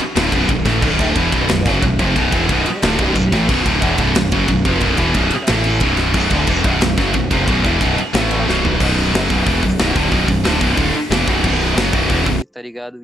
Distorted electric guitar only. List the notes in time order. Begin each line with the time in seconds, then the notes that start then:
0.16 D2 A2 D3
0.33 B1 F#2 B2
0.49 B1 F#2
0.65 A2 E3 A3
0.82 B1 F#2 B2
0.99 D2 A2 D3
1.16 E2 B2 E3
1.32 B1 F#2 B2
1.50 B1 F#2
1.67 F#2 C#3 F#3
1.83 B1 F#2
1.99 F2 C3 F3
2.16 B1 F#2 B2
2.34 E2 B2 E3
2.50 B1 F#2 B2
2.67 muted distorted electric guitar stroke
2.83 D2 A2 D3
2.99 B1 F#2 B2
3.15 B1 F#2
3.32 A2 E3 A3
3.49 B1 F#2 B2
3.66 D2 A2 D3
3.82 E2 B2 E3
3.98 B1 F#2 B2
4.15 B1 F#2
4.32 F#2 C#3 F#3
4.48 B1 F#2
4.65 F2 C3 F3
4.81 B1 F#2 B2
4.98 E2 B2 E3
5.15 B1 F#2 B2
5.32 muted distorted electric guitar stroke
5.48 A2 E3 A3
5.81 B1 F#2 B2
6.14 B1 F#2 B2
6.32 D2 A2 D3
6.49 E2 B2 E3
6.65 B1 F#2 B2
6.82 B1 F#2
6.98 F#2 C#3 F#3
7.14 B1 F#2
7.31 F2 C3 F3
7.47 B1 F#2 B2
7.64 E2 B2 E3
7.80 B1 F#2 B2
7.98 muted distorted electric guitar stroke
8.13 A2 E3 A3
8.47 B1 F#2 B2
8.80 B1 F#2 B2
9.14 F#2 C#3 F#3
9.30 B1 F#2 B2
9.46 E2 B2 E3
9.63 B1 F#2
9.80 B1 F#2 B2
9.95 D2 A2 D3
10.10 B1 F#2 B2
10.28 B1 F#2
10.44 D2 A2 D3
10.61 B1 F#2 B2
10.77 D2 A2 D3
10.94 muted distorted electric guitar stroke
11.11 E2 B2 E3
11.28 B1 F#2 B2
11.43 B1 F#2 B2
11.77 F#2 C#3 F#3
11.93 B1 F#2 B2
12.10 E2 B2 E3
12.28 B1 F#2